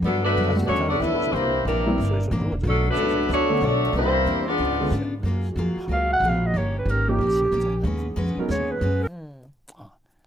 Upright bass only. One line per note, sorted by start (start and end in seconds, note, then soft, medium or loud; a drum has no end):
0.02 0.34 G2 medium
0.35 0.67 F#2 medium
0.68 1.00 E2 medium
1.00 1.32 D2 medium
1.33 1.65 C2 medium
1.65 1.97 A#1 medium
1.98 2.30 G1 medium
2.31 2.41 A1 medium
2.41 2.51 G1 medium
2.52 2.62 E1 medium
2.63 2.95 B1 loud
2.95 3.27 C#2 medium
3.29 3.60 D2 medium
3.61 3.92 B1 medium
3.93 4.24 C2 medium
4.25 4.57 E2 medium
4.59 4.90 C#2 medium
4.91 5.22 G#2 medium
5.23 5.55 F#2 medium
5.56 5.75 F2 medium
5.76 muted upright bass stroke soft
5.88 6.19 C#2 medium
6.20 6.52 A#1 medium
6.54 6.85 G1 medium
6.85 7.17 G#1 medium
7.19 7.50 A#1 medium
7.51 7.83 A#1 medium
7.83 8.15 D#2 medium
8.16 8.35 F2 medium
8.37 muted upright bass stroke soft
8.49 8.80 D#2 medium
8.81 9.07 F#2 medium